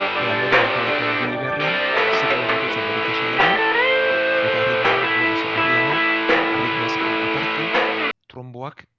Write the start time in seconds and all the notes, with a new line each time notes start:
Already playing: G1 G2 D3 G3
0.15 G3 D4 G4 D5
0.50 F1 F2 C3 F3, snare, open hi-hat
0.87 D2 D3 G3 A3 D4 G4 D5, kick
1.23 G1 G2 D3, kick, open hi-hat
1.59 C2 C3 G3 C4
1.92 A1 A2 A3 E4 A4 E5
1.96 E3 A3, snare
2.13 high tom
2.30 mid tom
2.49 floor tom
2.67 A1 A2 E3 A3, kick, open hi-hat
3.03 A1 A2 E3 A3, open hi-hat
3.39 A1 A2 E3 A3 G4, snare
3.58 A4
3.75 A1 A2 E3 A3 C5, open hi-hat
4.10 A1 A2 E3 A3, kick, open hi-hat
4.47 A1 A2 E3 A3, open hi-hat
4.83 A1 A2 E3 A3 G4, snare, open hi-hat
5.03 E4
5.20 G1 A2 E3 A3, open hi-hat
5.55 A1 A2 E3 A3 E4, kick, open hi-hat
5.92 A1 A2 E3 A3 E4, kick, open hi-hat
6.28 A1 A2 E3 A3, snare, open hi-hat
6.64 A1 A2 E3 A3, open hi-hat
7.00 A1 A2 E3 A3, kick, open hi-hat
7.37 A1 A2 E3 A3, open hi-hat
7.73 A1 A2 E3 A3, snare